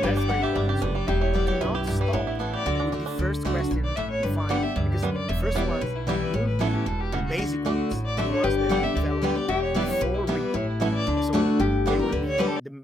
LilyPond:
<<
  \new Staff \with { instrumentName = "Fiddle" } { \time 4/4 \key d \major \tempo 4 = 228 b'8 d''8 fis''8 e''8 d''8 g'8 b'8 d''8 | e''8 cis''8 d''8 cis''8 b'8 e'8 g'8 b'8 | cis''8 e'8 a'8 d''4 r4. | r2 r8 d''8 e''8 cis''8 |
b'8 d''8 fis''8 e''8 d''8 g'8 b'8 d''8 | e''8 cis''8 d''8 cis''8 b'8 e'8 g'8 b'8 | cis''8 b'8 a'8 g'8 a'8 g'8 fis'8 fis'8 | r2 r8 d''8 e''8 cis''8 |
b'8 d''8 fis''8 e''8 d''8 g'8 b'8 d''8 | e''8 cis''8 d''8 cis''8 b'8 e'8 g'8 b'8 | cis''8 e'8 a'8 d''4 r4. | r4. bes'8 b'8 cis''8 \tuplet 3/2 { b'8 a'8 d''8 } | }
  \new Staff \with { instrumentName = "Resonator guitar played with a steel bar" } { \time 4/4 \key d \major g'1 | g'1 | e'2 fis'4. r8 | r1 |
r1 | r1 | r1 | fis'1 |
g'1 | g'1 | e'2 d'4. r8 | g'1 | }
  \new Staff \with { instrumentName = "Five-string banjo" } { \time 4/4 \key d \major g8 d'8 b8 g'8 d'8 g'8 d'8 g8 | g8 e'8 b8 g'8 e'8 g'8 e'8 g8 | b8 e'8 b8 g'8 d'8 d'8 d'8 d'8 | r4 <a d'>8 r4. <a d'>8 r8 |
r4 <g b d'>8 r4. <g b d'>8 r8 | r4 <g b e'>8 r4. <g b e'>8 r8 | r4 <a b e'>8 r4. <a b e'>8 r8 | r4 <a d'>8 r4. <a d'>8 r8 |
r4 <g b d'>8 r4. <g b d'>8 r8 | r4 <g b e'>8 r4. <g b e'>8 r8 | r4 <a b e'>8 r4. <a d'>8 r8 | r4 <g b d'>8 r4. <g b d'>8 r8 | }
  \new Staff \with { instrumentName = "Steel-string acoustic guitar" } { \clef bass \time 4/4 \key d \major << { r4 <d g b g'>4 r2 | r4 <e g b e'>4 r2 | r4 <e b cis' e'>4 r4 <d a d' fis'>4 | r4 <d a d' fis'>8 <d' fis'>8 r2 |
r4 <d g b g'>8 <b g'>8 r2 | r4 <e g b e'>4 r4 <e g b e'>4 | r4 <e b cis' e'>4 r2 | r4 <d a d' fis'>4 r4 <d a d' fis'>4 |
r4 <d g b g'>8 <b g'>8 r4 <d g b g'>8 <b g'>8 | r4 <e g b e'>8 <b e'>8 r4 <e g b e'>4 | r4 <e b cis' e'>4 r4 <d a d' fis'>4 | r4 <d g b g'>8 <b g'>8 r4 <d g b g'>4 | } \\ { g,2 g,4 fis,4 | e,2 fis,4 g,4 | a,2 d2 | d2 b,4 a,4 |
g,2 g,4 fis,4 | e,2 b,2 | a,2 b,4 cis4 | d2 a,2 |
g,2 d2 | e,2 b,2 | a,2 d2 | g,2 d2 | } >> }
  \new Staff \with { instrumentName = "Upright bass" } { \clef bass \time 4/4 \key d \major g,,2 g,,4 fis,,4 | e,,2 b,,2 | a,,2 d,2 | d,4 cis,4 b,,4 a,,4 |
g,,2 d,2 | e,,2 b,,2 | a,,2 e,,2 | d,2 a,,2 |
g,,2 d,2 | e,,2 b,,2 | a,,2 d,2 | g,,2 d,2 | }
>>